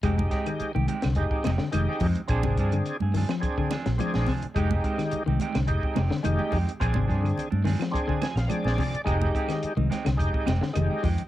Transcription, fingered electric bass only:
\new Staff \with { instrumentName = "Fingered electric bass" } { \clef bass \time 4/4 \key f \dorian \tempo 4 = 106 f,,8 r8. c,16 r16 c,16 f,,16 r16 f,,16 r16 f,,16 r16 f,16 r16 | bes,,16 aes,,16 g,8 r16 g,8 r4 bes,,16 r16 bes,,16 r8 | f,,8 r8. c,16 r16 c,16 f,,16 r16 f,,16 r16 f,,16 r16 f,16 r16 | bes,,16 aes,,16 g,8 r16 g,8 r4 bes,,16 r16 bes,,16 r8 |
f,,8 r8. c,16 r16 c,16 f,,16 r16 f,,16 r16 f,,16 r16 f,16 r16 | }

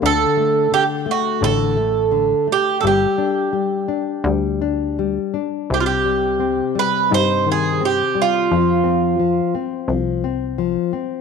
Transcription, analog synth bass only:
\new Staff \with { instrumentName = "Analog synth bass" } { \clef bass \time 4/4 \key d \phrygian \tempo 4 = 86 d,8 r4. a,,2 | g,,8 r4. d,2 | \key c \minor c,2 g,2 | f,2 c,2 | }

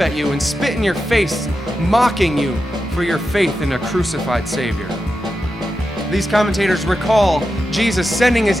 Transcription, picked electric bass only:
\new Staff \with { instrumentName = "Picked electric bass" } { \clef bass \time 4/4 \key d \dorian \tempo 4 = 167 d,8 d,8 d,8 d,8 a,,8 d,8 d,4 | c,8 c,8 c,8 c,8 g,,8 c,8 c,4 | a,,8 a,,8 a,,8 a,,8 e,,8 a,,8 a,,4 | a,,8 a,,8 a,,8 a,,8 e,,8 a,,8 a,,4 |
d,8 d,8 d,8 d,8 a,,8 d,8 b,,4 | c,8 c,8 c,8 c,8 g,,8 c,8 c,4 | }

